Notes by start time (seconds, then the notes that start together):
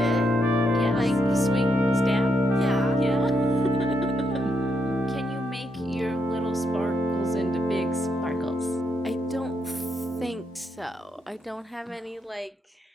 Already playing: A#1 D4 E4 C5 F5
0.42 D5
0.67 C5
0.91 C2 D4 A#4 E5
1.44 C4
1.97 D4
2.49 G4
2.78 A#4
3.07 A4
4.32 E4 G4
5.75 F2 F3 A3 A4 C5